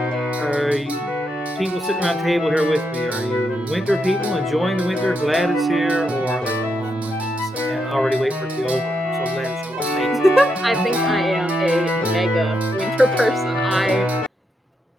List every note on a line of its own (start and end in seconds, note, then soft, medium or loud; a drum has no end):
0.00 0.66 B2 medium
0.00 0.68 B2 medium
0.00 0.13 D#4 medium
0.00 0.11 F#4 medium
0.00 0.15 C5 loud
0.11 0.85 D#4 medium
0.11 0.69 D#4 medium
0.11 0.85 F#4 medium
0.11 0.58 B4 medium
0.33 tambourine medium
0.53 tambourine medium
0.71 tambourine medium
0.86 1.59 D3 medium
0.86 1.65 D3 medium
0.86 1.96 F#4 soft
0.86 1.08 A4 medium
0.86 tambourine medium
0.91 1.25 F#4 medium
1.07 1.28 B4 medium
1.26 1.63 F#4 medium
1.26 1.54 D5 medium
1.46 tambourine medium
1.55 1.59 E5 medium
1.64 2.03 F#3 medium
1.64 1.97 F#3 soft
1.64 2.04 F#4 medium
1.64 1.81 F#5 medium
1.64 tambourine soft
1.81 2.00 A5 medium
1.81 tambourine soft
1.98 3.12 E3 medium
1.98 3.08 E3 soft
1.98 3.07 B3 soft
1.98 3.08 E4 soft
1.98 3.08 G4 soft
1.98 2.36 G5 medium
1.98 tambourine medium
2.02 2.39 E4 medium
2.37 3.11 E4 medium
2.37 2.55 E5 medium
2.56 2.73 D5 medium
2.56 tambourine medium
2.74 2.92 C5 medium
2.74 tambourine soft
2.93 3.10 B4 medium
2.93 tambourine soft
3.08 3.82 A2 medium
3.08 4.18 C4 soft
3.08 4.19 E4 soft
3.08 3.17 A4 medium
3.08 4.19 A4 soft
3.08 tambourine medium
3.13 3.87 A2 medium
3.13 3.49 E4 medium
3.29 3.47 B4 medium
3.47 3.86 E4 medium
3.47 3.54 C5 medium
3.67 tambourine soft
3.78 3.82 D5 medium
3.86 4.24 C3 medium
3.86 4.19 C3 medium
3.86 4.23 E4 medium
3.86 4.04 E5 medium
3.86 tambourine soft
4.04 4.25 G5 medium
4.04 tambourine soft
4.19 4.96 B2 medium
4.19 4.93 B2 medium
4.19 4.91 B3 medium
4.19 4.93 E4 soft
4.19 4.93 F#4 medium
4.23 4.99 E4 medium
4.23 4.41 F#5 medium
4.23 tambourine medium
4.42 4.48 E5 medium
4.60 4.79 D5 loud
4.77 4.98 C5 medium
4.77 tambourine soft
4.93 5.30 B2 soft
4.93 5.30 B3 medium
4.93 5.31 D#4 medium
4.93 5.32 F#4 soft
4.93 tambourine soft
4.97 5.35 B2 medium
4.97 5.36 D#4 medium
4.97 5.15 B4 medium
5.16 5.22 A4 medium
5.16 tambourine medium
5.30 6.10 D3 medium
5.30 6.04 D3 medium
5.30 6.04 A3 medium
5.30 6.40 D4 medium
5.30 6.41 F#4 medium
5.30 5.52 A4 loud
5.30 tambourine medium
5.34 5.71 F#4 medium
5.53 5.59 B4 medium
5.70 6.08 F#4 medium
5.70 5.76 D5 medium
5.90 tambourine medium
6.00 6.08 E5 medium
6.08 6.41 B2 medium
6.08 6.45 B2 medium
6.08 6.44 F#4 medium
6.08 6.26 F#5 loud
6.08 tambourine soft
6.27 6.33 A5 loud
6.27 tambourine soft
6.41 7.52 A2 medium
6.41 7.51 A3 medium
6.41 7.52 C4 medium
6.41 7.52 E4 medium
6.41 6.64 D5 loud
6.46 7.55 A2 medium
6.46 7.18 E4 medium
6.46 tambourine medium
6.63 6.81 E5 medium
6.81 6.88 F#5 loud
7.02 tambourine medium
7.10 7.21 G5 medium
7.19 7.55 E4 medium
7.19 7.38 A5 loud
7.19 tambourine soft
7.37 7.44 B5 loud
7.37 tambourine medium
7.54 8.27 B2 medium
7.54 8.64 B3 soft
7.54 8.65 D#4 medium
7.54 8.27 D#4 medium
7.54 7.74 B4 loud
7.54 tambourine medium
7.75 7.93 C5 medium
7.94 8.24 E5 medium
8.12 tambourine soft
8.23 8.30 F#5 medium
8.30 8.67 D#3 medium
8.30 8.64 D#3 medium
8.30 8.39 D#4 medium
8.30 8.58 D#5 medium
8.30 tambourine soft
8.50 8.68 F#4 medium
8.50 tambourine soft
8.60 8.68 D#5 medium
8.65 9.58 E3 soft
8.65 9.60 E3 medium
8.65 9.76 B3 soft
8.65 9.77 E4 soft
8.65 9.61 E5 medium
8.65 tambourine medium
8.70 9.02 G4 medium
9.05 9.27 F#4 medium
9.26 9.45 G4 medium
9.26 tambourine medium
9.44 9.72 B4 medium
9.44 tambourine soft
9.63 tambourine soft
9.73 9.76 C5 medium
9.78 10.52 D3 medium
9.78 10.57 D3 medium
9.78 10.88 F#4 medium
9.78 10.89 A4 medium
9.78 10.01 A4 loud
9.82 10.16 F#4 medium
9.82 tambourine medium
9.99 10.17 B4 loud
10.18 10.55 F#4 medium
10.18 10.45 D5 loud
10.38 tambourine medium
10.47 10.54 E5 loud
10.55 10.89 F#3 medium
10.55 10.92 F#3 medium
10.55 10.94 F#4 medium
10.55 10.73 F#5 loud
10.55 tambourine medium
10.74 10.81 A5 loud
10.74 tambourine medium
10.89 12.00 E3 medium
10.89 12.06 E3 medium
10.89 11.99 B3 medium
10.89 11.99 E4 medium
10.89 12.00 G4 medium
10.93 11.29 E4 medium
10.93 11.30 G5 loud
10.93 tambourine loud
11.30 12.02 E4 medium
11.30 11.37 E5 loud
11.48 11.66 D5 loud
11.48 tambourine medium
11.67 11.85 C5 loud
11.67 tambourine medium
11.86 12.03 B4 loud
11.86 tambourine medium
12.01 12.78 A2 medium
12.01 12.74 A2 medium
12.01 13.10 C4 medium
12.01 13.11 E4 medium
12.01 13.11 A4 medium
12.01 12.22 A4 loud
12.05 12.41 E4 medium
12.05 tambourine medium
12.23 12.43 B4 loud
12.42 12.79 E4 medium
12.42 12.73 C5 loud
12.61 tambourine medium
12.71 12.78 D5 loud
12.78 13.11 C3 medium
12.78 13.17 C3 medium
12.78 13.15 E4 medium
12.78 12.97 E5 loud
12.78 tambourine medium
12.98 13.17 G5 loud
12.98 tambourine medium
13.11 13.85 B2 medium
13.11 13.83 B3 medium
13.11 13.85 E4 medium
13.11 13.91 E4 medium
13.11 13.86 F#4 medium
13.15 13.88 B2 medium
13.15 13.52 F#5 loud
13.15 tambourine medium
13.52 13.72 D5 loud
13.71 13.88 C5 loud
13.71 tambourine medium
13.84 14.22 B3 medium
13.84 14.23 D#4 medium
13.84 14.23 F#4 medium
13.89 14.22 B2 medium
13.89 14.25 B2 medium
13.89 14.25 D#4 medium
13.89 14.07 B4 loud
13.89 tambourine medium
14.09 14.26 A4 loud
14.09 tambourine medium
14.22 14.26 A3 medium
14.22 14.26 D4 medium